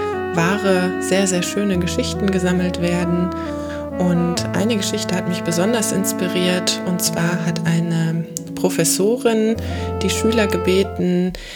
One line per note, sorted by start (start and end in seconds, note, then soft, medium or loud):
0.00 1.76 F#2 soft
0.00 2.14 F#3 soft
0.00 0.51 C#4 soft
0.00 0.15 G#4 medium
0.13 1.31 A3 soft
0.13 0.38 F#4 soft
0.36 0.55 A4 soft
0.52 1.76 C#4 soft
0.52 1.35 F#4 medium
0.92 3.45 E4 soft
1.32 2.56 A3 soft
1.32 1.76 D#4 soft
1.73 4.40 E2 soft
1.73 2.17 E4 soft
2.15 4.81 F#3 soft
2.15 2.59 F#4 soft
2.58 3.90 A3 soft
2.58 2.82 C#4 soft
2.80 3.03 D4 soft
3.00 4.40 D4 soft
3.00 3.47 E4 soft
3.46 3.90 D4 soft
3.46 6.17 E4 soft
3.90 7.81 A3 soft
3.90 4.17 C#4 soft
4.15 4.38 B3 soft
4.36 8.27 A2 soft
4.36 8.38 A3 soft
4.83 7.49 F#3 soft
5.29 6.60 B3 soft
5.73 8.36 C#4 soft
6.19 8.80 E4 soft
6.61 7.92 B3 soft
7.05 9.78 E3 soft
7.50 9.78 F#3 soft
7.93 9.26 B3 soft
8.37 9.78 C#4 soft
8.81 9.78 E4 soft
9.25 9.78 B3 soft
9.25 9.76 C#5 soft
9.49 9.89 D#5 soft
9.54 11.00 F2 soft
9.54 11.00 G3 soft
9.61 11.00 A3 soft
9.61 11.00 C4 soft
9.68 11.00 F4 soft
9.68 10.83 F5 medium
9.74 11.00 A4 soft
10.16 10.93 D5 medium
10.61 11.00 C5 soft
10.84 11.00 F5 medium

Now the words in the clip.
wahre, sehr, sehr schöne Geschichten gesammelt werden. Und eine Geschichte hat mich besonders inspiriert, und zwar hat eine Professorin die Schüler gebeten,